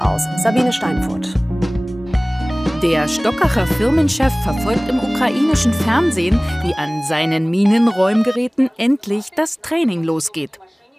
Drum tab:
CC |----------------|----------------|----------------|x---------------|
HH |x-x-x-x-x-x-x-x-|x-x-x-x-x-x-x-o-|x-x-x-x-x-x-x-o-|x---------------|
SD |---oo-------o---|----o-----o-o---|----oo----o-o---|----------------|
BD |o------o--o--o--|o---------o-----|o---------o-----|o---------------|